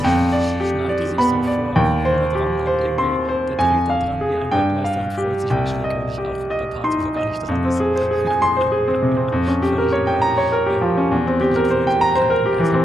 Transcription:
0.04 F2 G5
0.32 D5
0.60 G4
0.89 D5
1.18 B3 B5
1.47 D5
1.76 D#2 G5
2.05 C5
2.35 G4
2.67 C5
2.98 C4 C6
3.29 C5
3.58 F2 G#5
3.90 F5
4.21 G#4
4.51 G2 G5
4.84 F5
5.18 G4
5.50 C2 G5
5.84 D#5
6.18 G4
6.50 D#5
6.84 D#4 C6
7.17 D#5
7.48 F2
7.65 C4
7.80 G#4
7.96 C5
8.11 G#4
8.27 G#5
8.42 C6
8.57 C5
8.72 G#4
8.88 C4
9.02 C3
9.17 C4
9.32 F2
9.48 C#4
9.62 G4
9.78 A#4
9.93 C#5
10.07 G5
10.22 A#5
10.38 C#5
10.52 A#4
10.66 G4
10.81 F3
10.97 C#4
11.11 E2
11.27 C4
11.41 G4
11.56 A#4
11.71 C5
11.87 G5
12.01 A#5
12.15 C5
12.30 A#4
12.46 G4
12.60 E3
12.74 C4

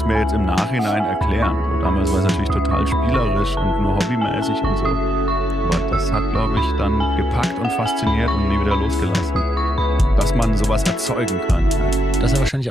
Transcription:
Already playing: C#2 B3 C#4 E4 G#4 B4 C#5 E5 B5
0.15 G#5
0.58 snare
0.79 F#5
1.00 G#5
1.21 C#2 B5
1.42 C#6
1.85 B5
2.07 open hi-hat
2.17 G#2
2.29 snare
2.33 C#2
2.50 C#2 D#6
2.71 C#6
2.92 C#2 B5
3.14 F#1 A3 C#4 F#4 A4 E5 C#6
3.57 A5
4.01 snare
4.21 G#5
4.42 A5
4.64 F#1 C#6
4.85 D#6
5.28 C#6
5.72 snare
5.92 F#1 E6
6.14 D#6
6.35 F#1 C#6
6.57 C#2 B3 E4 G#4 B4 C#5 E5 B5
7.00 G#5
7.43 snare
7.65 F#5
7.86 G#5
8.07 C#2 B5
8.28 C#6
8.71 B5
8.93 open hi-hat
9.03 G#2
9.15 snare
9.19 C#2
9.35 C#2 D#6
9.57 C#6
9.78 C#2 B5
10.00 F#1 A3 C#4 E4 F#4 A4 E5, kick, closed hi-hat
10.21 closed hi-hat
10.42 closed hi-hat
10.64 closed hi-hat
10.85 snare, closed hi-hat
11.06 closed hi-hat
11.28 closed hi-hat
11.50 F#1, kick, closed hi-hat
11.71 closed hi-hat
11.93 closed hi-hat
12.14 closed hi-hat
12.35 closed hi-hat

